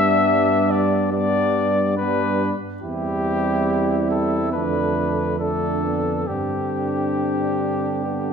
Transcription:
Already playing: tuba G2, trombone G3, french horn B3, flugelhorn D4, trumpet E5
0.71 trumpet D5
1.12 trombone G3, french horn B3, flugelhorn D4, trumpet D5
1.97 trombone G3, french horn B3, flugelhorn D4, trumpet B4
2.82 tuba E2, trombone G3, french horn C4, flugelhorn E4, trumpet G4
4.11 trumpet A4
4.53 tuba F2, trombone D3, french horn A3, flugelhorn D4, trumpet B4
5.39 trombone D3, french horn A3, flugelhorn D4, trumpet A4
5.84 french horn B3
6.27 tuba G2, trombone D3, french horn C4, flugelhorn D4, trumpet G4
8.04 trombone D3, french horn B3, flugelhorn D4

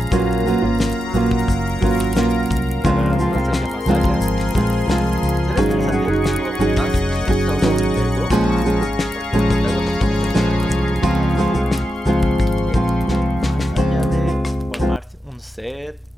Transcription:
Already playing: nylon-string guitar F3 G#3 C#4 G#4, analog synth pad F5
0.11 fingered electric bass A#1, nylon-string guitar A#2 F#3 A#3 C#4 F4, analog synth pad F#3 A#4 A#5, kick, shaker
0.46 nylon-string guitar F#3 A#3 C#4 F4, shaker
0.62 fingered electric bass G#1, nylon-string guitar A#3 C#4 F4
0.80 snare, shaker
1.13 fingered electric bass A#1, nylon-string guitar F#3 A#3 C#4 F4, shaker
1.31 kick
1.48 fingered electric bass F#1, kick, shaker
1.81 fingered electric bass G#1, nylon-string guitar F#3 A#3 C#4 F4, kick, shaker
1.99 shaker
2.15 fingered electric bass A#1, nylon-string guitar F#3 A#3 C#4 F4, snare, shaker
2.50 fingered electric bass C2, kick, shaker
2.84 fingered electric bass C#2, nylon-string guitar C#3 F3 G#3 C4 F4, analog synth pad G#4 C6, kick, shaker
3.19 nylon-string guitar F3 G#3 C4 F4, shaker
3.35 fingered electric bass C2, nylon-string guitar G#3 C4 F4
3.53 snare, shaker
3.86 fingered electric bass C#2, nylon-string guitar F3 G#3 C4, shaker
3.90 nylon-string guitar F4
4.04 kick
4.20 fingered electric bass G#1, shaker
4.39 snare
4.54 fingered electric bass A#1, nylon-string guitar F3 G#3 C4 F4, kick, shaker
4.88 fingered electric bass C2, nylon-string guitar F3 G#3 C4 F4, snare, shaker
5.22 fingered electric bass C#2, shaker
5.57 fingered electric bass G#1, nylon-string guitar G#2 C#3 F#3 C#4 D#4 G#4, analog synth pad D#5 F#5 C#6, kick, shaker
5.91 nylon-string guitar F#3 C#4 D#4 G#4, shaker
6.07 fingered electric bass F#1, nylon-string guitar F#3 C#4 D#4 G#4
6.26 snare, shaker
6.58 fingered electric bass G#1, nylon-string guitar F#3 C#4 D#4 G#4, shaker
6.77 kick, shaker
6.94 fingered electric bass F1, kick, shaker
7.12 snare
7.27 fingered electric bass F#1, nylon-string guitar F#3 C#4 D#4 G#4, kick, shaker
7.61 fingered electric bass G#1, nylon-string guitar F#3 C#4 D#4, snare, shaker
7.66 nylon-string guitar G#4
7.96 fingered electric bass A#1, shaker
8.30 fingered electric bass A#1, nylon-string guitar A#2 F3 G#3 C#4 G#4, analog synth pad G#4 F5 A#5, kick, shaker
8.64 nylon-string guitar F3 G#3 C#4 G#4, shaker
8.82 fingered electric bass G#1, nylon-string guitar G#3 C#4 G#4, shaker
8.99 snare, shaker
9.33 fingered electric bass A#1, nylon-string guitar F3 G#3 C#4 G#4, shaker
9.50 kick, shaker
9.67 fingered electric bass F1, shaker
9.85 snare
10.00 fingered electric bass G#1, nylon-string guitar F3 G#3 C#4 G#4, kick, shaker
10.34 fingered electric bass A#1, nylon-string guitar F3 G#3 C#4 G#4, snare, shaker
10.69 fingered electric bass C2, shaker
11.02 fingered electric bass C#2, nylon-string guitar C#3 F3 G#3 C4 F4, analog synth pad C6, kick, shaker
11.37 nylon-string guitar F3 G#3 C4 F4, shaker
11.54 fingered electric bass C2, nylon-string guitar G#3 C4 F4, shaker
11.71 snare, shaker
12.05 fingered electric bass C#2, nylon-string guitar F3 G#3 C4 F4, shaker
12.23 kick
12.39 fingered electric bass G#1, kick, shaker
12.74 fingered electric bass A#1, nylon-string guitar F3 G#3 C4 F4, kick, shaker
13.08 fingered electric bass C2, nylon-string guitar F3 G#3 C4, snare
13.12 nylon-string guitar F4
13.42 fingered electric bass C#2, snare
13.59 snare
13.76 fingered electric bass C#2, nylon-string guitar C#3 F3 G#3 C4 F4, kick, shaker
14.11 fingered electric bass C#2, shaker
14.28 nylon-string guitar G#3 C4 F4, shaker
14.45 cross-stick, shaker
14.79 fingered electric bass C2, nylon-string guitar F3 G#3 C4 F4, shaker

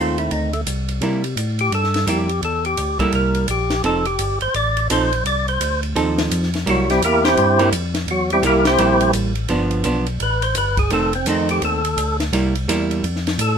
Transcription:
Already playing: tonewheel organ D#2, hollow-body jazz guitar D#3 A3 C4
0.00 tonewheel organ F4
0.18 tonewheel organ E4, ride
0.31 tonewheel organ D2 D#4, ride
0.53 tonewheel organ A3, ride
0.67 tonewheel organ C2, hi-hat pedal, ride
0.89 ride
1.01 tonewheel organ C3, hollow-body jazz guitar G3 A#3 E4, ride
1.24 ride
1.36 tonewheel organ A2, hi-hat pedal, ride
1.59 tonewheel organ G4, ride
1.71 tonewheel organ G2 A4, ride
1.84 snare
1.94 snare, ride
2.07 tonewheel organ F2 G4, hollow-body jazz guitar G3 A#3 E4, hi-hat pedal, ride
2.29 ride
2.42 tonewheel organ E2 A4, ride
2.65 tonewheel organ G4, ride
2.77 tonewheel organ D2, hi-hat pedal, ride
2.99 tonewheel organ D2 A4, hollow-body jazz guitar G3 A#3 E4, kick, ride
3.13 tonewheel organ C2 A#4, ride
3.35 ride
3.48 tonewheel organ A#1 G4, hi-hat pedal, ride
3.70 snare, ride
3.83 tonewheel organ F1 A4, hollow-body jazz guitar F3 C4 D#4 A4, ride
4.05 tonewheel organ G4, ride
4.19 tonewheel organ G1, hi-hat pedal, ride
4.41 tonewheel organ G1 C5, ride
4.54 tonewheel organ A1 D5, ride
4.77 ride
4.90 tonewheel organ A#1 C5, hollow-body jazz guitar F3 C4 D#4 A4, hi-hat pedal, ride
5.13 ride
5.25 tonewheel organ C2 D5, ride
5.48 tonewheel organ C5, ride
5.60 tonewheel organ D2, hi-hat pedal, ride
5.83 ride
5.96 tonewheel organ D#2, hollow-body jazz guitar F3 C4 D#4 A4, ride
6.18 snare, ride
6.31 tonewheel organ F2, hi-hat pedal, ride
6.43 snare
6.54 snare, ride
6.66 tonewheel organ C2 F#3 F#4, hollow-body jazz guitar G3 A#3 E4, ride
6.90 tonewheel organ G3 C4 E4 G4, snare, ride
7.02 tonewheel organ E2 A#3 E4 G4 A#4, hi-hat pedal, ride
7.25 tonewheel organ C4 E4 G4 C5, snare, ride
7.37 tonewheel organ G2, ride
7.59 hollow-body jazz guitar G3 A#3 E4, ride
7.72 tonewheel organ F2, hi-hat pedal, ride
7.94 snare, ride
8.07 tonewheel organ E2, ride
8.11 tonewheel organ F#3 F#4
8.30 tonewheel organ G3 C4 E4 G4, ride
8.42 tonewheel organ C2 A#4, hollow-body jazz guitar G3 A#3 E4, hi-hat pedal, ride
8.46 tonewheel organ A#3 E4 G4
8.65 tonewheel organ C4 E4 G4 C5, snare, ride
8.78 tonewheel organ A#1, hollow-body jazz guitar G3 A#3 E4, ride
9.01 ride
9.13 tonewheel organ A1, hi-hat pedal, ride
9.35 ride
9.48 tonewheel organ G1, hollow-body jazz guitar F3 B3 D4, ride
9.71 ride
9.84 tonewheel organ B1, hollow-body jazz guitar F3 B3 D4, hi-hat pedal, ride
10.06 ride
10.20 tonewheel organ A1 B4, ride
10.42 tonewheel organ C5, ride
10.55 tonewheel organ G1 B4, hi-hat pedal, ride
10.77 tonewheel organ G#4, kick, ride
10.90 tonewheel organ F1 A4, hollow-body jazz guitar D#3 A3 C4, ride
11.13 tonewheel organ C4, ride
11.25 tonewheel organ F2, hollow-body jazz guitar D#3 A3 C4, hi-hat pedal, ride
11.29 tonewheel organ D#4
11.49 tonewheel organ G4, ride
11.61 tonewheel organ D#2 A4, ride
11.85 ride
11.97 tonewheel organ D2, hi-hat pedal, ride
12.20 snare, ride
12.32 tonewheel organ C2, hollow-body jazz guitar G3 A#3 E4, ride
12.55 ride
12.68 tonewheel organ E2, hollow-body jazz guitar G3 A#3 E4, hi-hat pedal, ride
12.91 ride
13.03 tonewheel organ F2, ride
13.16 snare
13.27 snare, ride
13.38 tonewheel organ A2 A4, hi-hat pedal, ride

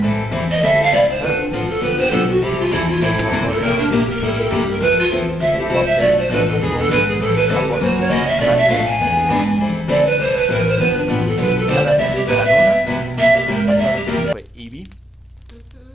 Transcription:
0.02 upright bass A2, steel-string acoustic guitar E3 G3 C4 E4 A4
0.31 upright bass E2, steel-string acoustic guitar E3 G3 C4 E4 A4
0.51 pan flute D#5
0.61 upright bass D2, steel-string acoustic guitar E3 G3 C4 E4 A4, pan flute E5
0.80 steel-string acoustic guitar C4 E4 A4, pan flute F5
0.92 upright bass C2, steel-string acoustic guitar E3 G3 C4 E4 A4, pan flute D5
1.09 pan flute C5
1.22 upright bass D2, steel-string acoustic guitar D3 F3 C4 D4 A4, pan flute B4
1.40 pan flute D4
1.51 upright bass A1, steel-string acoustic guitar D3 F3 C4 D4 A4, pan flute F4
1.69 pan flute A4, muted upright bass stroke
1.81 upright bass G1, steel-string acoustic guitar D3 F3 B3 D4 G4, pan flute B4
1.98 steel-string acoustic guitar B3 D4 G4, pan flute C5
2.11 upright bass B1, steel-string acoustic guitar D3 F3 B3 D4 G4, pan flute A4
2.29 pan flute F#4
2.41 upright bass C2, steel-string acoustic guitar C3 E3 G3 C4 E4 A4, pan flute G4
2.60 pan flute F4
2.71 upright bass E2, steel-string acoustic guitar C3 E3 G3 C4 E4 A4, pan flute E4
2.89 pan flute F4
3.01 upright bass A2, steel-string acoustic guitar C3 E3 G3 C4 E4 A4, pan flute E4
3.20 steel-string acoustic guitar G3 C4 E4 A4
3.31 upright bass G2, steel-string acoustic guitar C3 E3 G3 C4 E4 A4
3.48 pan flute A4, muted upright bass stroke
3.60 upright bass C3, steel-string acoustic guitar C3 G3 A#3 E4 G4, pan flute A#4
3.79 pan flute D4
3.90 upright bass A#2, steel-string acoustic guitar C3 G3 A#3 E4 G4, pan flute G4
4.09 pan flute A#4, muted upright bass stroke
4.21 upright bass A2, steel-string acoustic guitar C3 G3 A#3 E4 G4, pan flute A4
4.33 pan flute A#4
4.39 steel-string acoustic guitar A#3 E4 G4, pan flute A4
4.50 upright bass G2, steel-string acoustic guitar C3 G3 A#3 E4 G4, pan flute G4
4.70 pan flute A#4
4.81 upright bass F2, steel-string acoustic guitar F3 C4 E4 A4, pan flute B4
4.98 pan flute F4, muted upright bass stroke
5.11 upright bass E2, steel-string acoustic guitar F3 C4 E4 A4
5.40 upright bass D2, steel-string acoustic guitar F3 C4 E4 A4, pan flute E5
5.57 steel-string acoustic guitar C4 E4 A4, pan flute G4, muted upright bass stroke
5.69 upright bass C2, steel-string acoustic guitar F3 C4 E4 A4, pan flute C5
5.86 pan flute E5
6.00 upright bass B1, steel-string acoustic guitar B2 F3 A3 D4 A4, pan flute D5
6.19 pan flute C5
6.29 upright bass A1, steel-string acoustic guitar B2 F3 A3 D4 A4, pan flute B4
6.48 pan flute A4
6.60 upright bass E1, steel-string acoustic guitar E3 B3 D4 G#4, pan flute G#4
6.78 steel-string acoustic guitar B3 D4 G#4, pan flute A4
6.89 upright bass G#1, steel-string acoustic guitar E3 B3 D4 G#4, pan flute B4
7.08 pan flute G#4
7.19 upright bass A1, steel-string acoustic guitar E3 G3 C4 E4 A4, pan flute A4
7.36 pan flute B4
7.49 upright bass D2, steel-string acoustic guitar E3 G3 C4 E4 A4, pan flute A4
7.59 pan flute G4
7.71 pan flute B4
7.79 upright bass F#2, steel-string acoustic guitar C#3 E3 A#3 C#4 F#4, pan flute C5
7.97 steel-string acoustic guitar A#3 C#4 F#4, pan flute C#5
8.09 upright bass C#3, steel-string acoustic guitar C#3 E3 A#3 C#4 F#4, pan flute D#5
8.27 pan flute E5
8.39 upright bass B2, steel-string acoustic guitar B2 F3 A3 D4 A4, pan flute D5
8.57 pan flute E5
8.68 upright bass A2, steel-string acoustic guitar B2 F3 A3 D4 A4, pan flute F5
8.86 pan flute G#5
8.98 upright bass E2, steel-string acoustic guitar E3 B3 D4 G#4
9.17 steel-string acoustic guitar B3 D4 G#4
9.29 upright bass G#2, steel-string acoustic guitar E3 B3 D4 G#4
9.58 upright bass E2, steel-string acoustic guitar E3 G3 C4 E4 A4
9.88 upright bass D2, steel-string acoustic guitar E3 G3 C4 E4 A4, pan flute D5
10.06 pan flute B4
10.18 upright bass C2, steel-string acoustic guitar E3 G3 C4 E4 A4, pan flute C5
10.37 pan flute B4
10.49 upright bass A1, steel-string acoustic guitar E3 G3 C4 E4 A4, pan flute A#4
10.68 pan flute C5
10.78 upright bass G1, steel-string acoustic guitar D3 F3 B3 D4 G4, pan flute B4
10.97 pan flute D4
11.08 upright bass A1, steel-string acoustic guitar D3 F3 B3 D4 G4, pan flute F4
11.27 pan flute A4
11.37 upright bass B1, steel-string acoustic guitar D3 F3 B3 D4 G4, pan flute B4
11.57 pan flute A4
11.68 upright bass D2, steel-string acoustic guitar D3 F3 B3 D4 G4, pan flute C5
11.85 pan flute D5
11.98 upright bass C2, steel-string acoustic guitar C3 G3 B3 E4 G4, pan flute E5
12.15 pan flute G4
12.27 upright bass A2, steel-string acoustic guitar C3 G3 B3 E4 G4, pan flute B4
12.45 pan flute E5
12.57 upright bass G2, steel-string acoustic guitar C3 G3 B3 E4 G4
12.86 upright bass B2, steel-string acoustic guitar C3 G3 B3 E4 G4
13.17 upright bass C3, steel-string acoustic guitar C3 G3 A#3 E4 G4, pan flute E5
13.36 pan flute G4
13.46 upright bass G#2, steel-string acoustic guitar C3 G3 A#3 E4 G4, pan flute A#4
13.66 pan flute D5
13.77 upright bass G2, steel-string acoustic guitar C3 G3 A#3 E4 G4, pan flute E5
13.96 pan flute G4
14.07 upright bass E2, steel-string acoustic guitar C3 G3 A#3 E4 G4, pan flute A#4
14.26 pan flute D5

